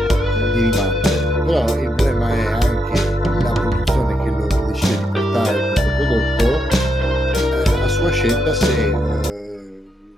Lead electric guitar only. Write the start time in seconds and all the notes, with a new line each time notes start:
Already playing: A#4
0.15 B4
5.17 G4
5.46 C5
5.77 D5
6.39 C#5
6.71 C5
7.02 C5
7.34 A#4
7.66 B4